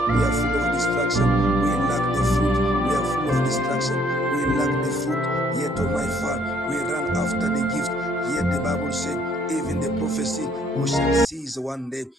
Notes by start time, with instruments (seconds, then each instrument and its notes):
Already playing: harp A#2 F3 D4, viola section F3, oboe D5
0.08 double bass section A#1, cello section A#2, viola section D3, violin section D4 D5, harp F4, oboe F5
0.62 viola section F3, harp D4, violin section F4 A#4
1.14 double bass section B1, harp B2, cello section B2, viola section G3, violin section D4 F4, oboe D5
1.66 viola section F3, violin section B3 G4, harp D4
2.19 double bass section B1, cello section B2, viola section G3, violin section D4 F4, harp F4
2.72 viola section F3, violin section B3 G4, harp D4
3.28 double bass section C2, harp C3, cello section C3, viola section A3, violin section F4 C5, oboe C5
3.87 viola section F3, violin section C4 A4, harp A4
4.45 double bass section C2, cello section C3, harp C3, viola section D3, violin section D4 A#4
5.08 viola section E3, violin section C4 A4, harp E4 A4, oboe E5
5.74 double bass section F1, cello section F2, harp F3, viola section A3, violin section C4 C5, oboe F5
6.44 viola section F3, violin section A3 A4, harp F4
7.10 double bass section F1, cello section F2, viola section A3, violin section C4 C5, harp A4
7.74 viola section F3, violin section A3 A4, harp F4
8.38 double bass section F1, cello section F2, viola section A3, violin section C4 C5, harp C4
9.02 viola section F3, violin section A3 A4, harp F4
9.66 double bass section F1, cello section F2, viola section A3, violin section C4 C5, harp A4
10.31 viola section F3, violin section A3 A4, harp F4
10.74 harp C#3
10.79 harp C#4
10.83 harp F4
10.88 harp G#4
10.92 double bass section C#2, french horn section F3 C#4, bassoon G#3, cello section A#3, oboe A#4, viola section A#4, clarinet F5, violin section F5 A#5, trumpet G#5, flute A#5
11.21 violin section G#5